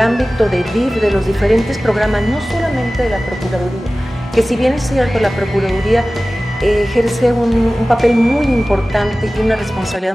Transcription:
0.00 0.19 E2 medium
0.00 0.19 B2 medium
0.00 0.23 E3 medium
0.00 0.22 A5 loud
0.19 0.36 E1 medium
0.19 0.91 E2 medium
0.19 0.88 B2 medium
0.19 0.87 E3 loud
0.19 0.40 G5 loud
0.19 kick loud
0.19 open hi-hat medium
0.42 0.58 B1 medium
0.42 0.65 G5 medium
0.65 0.81 C2 medium
0.65 0.87 E5 medium
0.65 snare loud
0.65 open hi-hat medium
0.88 1.04 D2 medium
0.88 2.03 E2 medium
0.88 2.02 B2 medium
0.88 2.06 E3 medium
0.88 1.11 E5 medium
1.11 1.27 B1 loud
1.11 kick loud
1.11 open hi-hat medium
1.35 1.50 G1 medium
1.35 1.56 B5 medium
1.35 1.56 D6 medium
1.35 kick medium
1.48 snare soft
1.56 1.72 E1 medium
1.56 1.78 B5 medium
1.56 1.80 D6 medium
1.56 snare loud
1.56 open hi-hat medium
1.79 1.95 B1 medium
1.79 2.00 B5 medium
1.79 2.03 D6 medium
1.93 snare soft
2.02 2.34 E1 medium
2.02 2.75 E2 medium
2.02 2.71 B2 medium
2.02 3.36 B5 loud
2.02 kick loud
2.02 open hi-hat medium
2.06 2.71 E3 medium
2.48 2.64 G1 loud
2.48 snare loud
2.48 open hi-hat medium
2.71 2.87 B1 medium
2.71 3.86 B2 medium
2.71 3.88 E3 medium
2.75 3.85 E2 medium
2.95 3.10 D2 loud
2.95 kick loud
2.95 open hi-hat medium
3.17 3.33 C2 medium
3.31 snare soft
3.40 3.71 B1 medium
3.40 snare loud
3.40 open hi-hat medium
3.85 4.02 E1 loud
3.85 4.57 E2 medium
3.85 4.54 B2 medium
3.85 4.53 E3 medium
3.85 kick loud
3.85 open hi-hat medium
4.09 4.25 B1 medium
4.32 4.48 C2 medium
4.32 snare loud
4.32 open hi-hat medium
4.54 4.71 D2 medium
4.54 5.68 E2 medium
4.54 5.68 B2 medium
4.54 5.71 E3 medium
4.78 4.93 B1 loud
4.78 kick loud
4.78 open hi-hat medium
5.00 5.16 G1 medium
5.00 5.22 B5 medium
5.00 5.23 D6 loud
5.14 snare soft
5.23 5.39 E1 medium
5.23 5.45 B5 medium
5.23 5.46 D6 loud
5.23 snare loud
5.23 open hi-hat medium
5.46 5.62 B1 medium
5.46 5.68 B5 medium
5.46 5.69 D6 loud
5.68 6.00 E1 loud
5.68 6.39 E2 medium
5.68 6.37 B2 medium
5.68 6.36 E3 loud
5.68 7.03 B5 loud
5.68 kick loud
5.68 open hi-hat medium
6.15 6.31 G1 loud
6.15 snare loud
6.15 open hi-hat medium
6.36 6.53 B1 medium
6.36 7.51 E2 medium
6.36 7.51 B2 medium
6.36 7.54 E3 medium
6.60 6.76 D2 loud
6.60 kick loud
6.60 open hi-hat medium
6.83 6.99 C2 loud
7.06 7.37 B1 medium
7.06 snare loud
7.06 open hi-hat medium
7.42 snare soft
7.51 7.68 E1 loud
7.51 8.19 E2 medium
7.51 8.20 B2 medium
7.51 8.20 E3 loud
7.51 kick loud
7.51 open hi-hat medium
7.76 7.91 B1 medium
7.98 8.14 C2 medium
7.98 8.88 D6 loud
7.98 snare loud
7.98 open hi-hat medium
8.21 8.37 D2 medium
8.21 9.34 E2 medium
8.21 9.35 B2 medium
8.21 9.35 E3 medium
8.44 8.60 B1 loud
8.44 kick loud
8.44 open hi-hat medium
8.67 8.83 G1 loud
8.67 kick medium
8.90 9.06 E1 medium
8.90 9.11 B5 medium
8.90 kick medium
9.01 kick medium
9.12 9.28 B1 loud
9.12 9.35 B5 loud
9.12 mid tom medium
9.26 snare loud
9.36 9.52 E1 medium
9.36 9.79 E2 medium
9.36 9.80 B2 medium
9.36 9.81 E3 medium
9.36 9.58 B3 medium
9.36 9.60 G4 medium
9.36 kick loud
9.36 open hi-hat medium
9.58 9.75 E1 medium
9.58 9.80 G3 medium
9.58 9.83 B4 medium
9.58 open hi-hat medium
9.80 9.96 A1 medium
9.80 9.96 E2 medium
9.80 9.96 B2 medium
9.80 9.96 E3 medium
9.80 9.96 B3 medium
9.80 9.96 E5 medium
9.80 snare loud
9.80 open hi-hat medium

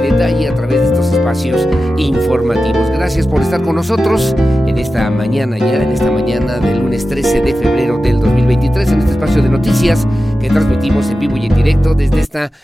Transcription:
0.00 0.68 D4 medium
0.00 0.68 A4 medium
0.00 0.68 C5 medium
0.10 0.48 A#1 loud
0.10 0.89 A#3 medium
0.50 0.90 A#1 medium
0.70 1.08 D4 medium
0.70 1.08 A4 medium
0.70 1.08 C5 medium
0.90 1.52 F2 medium
0.90 1.71 F3 soft
1.11 1.49 D4 medium
1.11 1.49 A4 medium
1.11 1.50 C5 medium
1.52 1.71 D2 medium
1.52 2.10 C#4 medium
1.52 2.11 F#4 medium
1.52 2.11 A#4 medium
1.72 2.10 D#2 loud
1.72 2.53 D#3 medium
2.12 2.54 D#2 medium
2.12 2.53 C#4 soft
2.12 2.53 F#4 soft
2.12 2.53 A#4 medium
2.54 3.11 C2 medium
2.54 3.34 C3 soft
2.54 2.71 A#3 soft
2.54 2.71 E4 soft
2.54 2.72 A4 medium
2.74 3.32 A#3 medium
2.74 3.32 E4 medium
2.74 3.32 A4 medium
3.15 3.34 C2 medium
3.35 4.13 F2 medium
3.35 4.15 F3 soft
3.35 3.76 A3 soft
3.35 3.76 E4 soft
3.35 3.77 G4 medium
3.97 4.34 A3 medium
3.97 4.35 E4 medium
3.97 4.35 G4 medium
4.16 4.36 C2 medium
4.16 4.97 C3 soft
4.37 4.75 C2 medium
4.37 4.95 A3 medium
4.37 4.95 E4 medium
4.37 4.96 G4 medium
4.77 4.96 E2 medium
4.97 5.76 A1 medium
4.97 5.77 A2 soft
4.97 5.39 G3 soft
4.97 5.39 C4 medium
4.97 5.39 D#4 medium
5.60 5.97 A3 medium
5.60 5.97 C4 medium
5.60 5.98 F#4 medium
5.79 6.00 D2 medium
5.79 6.60 D3 soft
5.99 6.38 A1 medium
5.99 6.58 A3 medium
5.99 6.58 C4 medium
5.99 6.58 F#4 medium
6.41 6.60 D2 medium
6.61 7.39 G1 medium
6.61 7.41 G3 soft
6.61 7.20 D4 medium
6.61 7.20 F4 soft
6.61 7.20 A#4 medium
7.23 7.60 D4 medium
7.23 7.60 F4 medium
7.23 7.61 A#4 medium
7.43 7.62 D2 medium
7.43 8.22 D3 medium
7.63 8.01 D2 medium
7.63 8.21 D4 medium
7.63 8.22 F4 medium
7.63 8.22 A#4 medium
8.05 8.23 G1 medium
8.24 9.02 B1 medium
8.24 9.04 B2 medium
8.24 8.82 A3 soft
8.24 8.83 D4 soft
8.24 8.83 F#4 medium
8.86 9.23 G#3 medium
8.86 9.24 D4 medium
8.86 9.24 F4 medium
9.05 9.27 E2 medium
9.05 9.85 E3 soft
9.26 9.64 B1 medium
9.26 9.64 G#3 medium
9.26 9.64 D4 medium
9.26 9.64 F4 medium
9.66 9.85 B1 medium
9.66 10.45 G#3 medium
9.66 10.45 C#4 medium
9.66 10.45 D#4 medium
9.86 10.64 A1 medium
9.86 10.67 A2 soft
10.49 10.86 G#3 medium
10.49 10.86 C#4 medium
10.49 10.86 D#4 medium
10.68 10.87 E2 medium
10.68 11.48 E3 soft
10.89 11.27 E2 medium
10.89 11.47 G#3 medium
10.89 11.47 C#4 medium
10.89 11.47 D#4 medium
11.30 11.49 A1 medium
11.50 12.26 F#1 medium
11.50 12.26 F#2 medium
11.50 11.91 E3 medium
11.50 11.91 A#3 medium
11.50 11.91 D#4 medium
12.12 12.26 E3 medium
12.12 12.26 A#3 medium
12.12 12.26 D#4 medium

